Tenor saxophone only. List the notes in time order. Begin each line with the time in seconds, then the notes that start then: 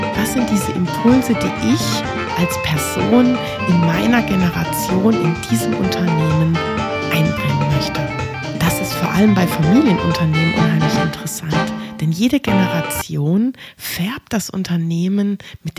0.98 A3
1.11 A#3
1.22 C4
1.34 D4
1.47 D#4
1.59 D4
1.71 F3
1.82 A#3
1.93 D4
2.05 C4
2.18 F3
2.76 D4
3.01 C4
6.55 D#4
6.78 D4
10.35 A4
10.60 G4
10.81 G4
10.97 G4
11.56 G4
12.51 D4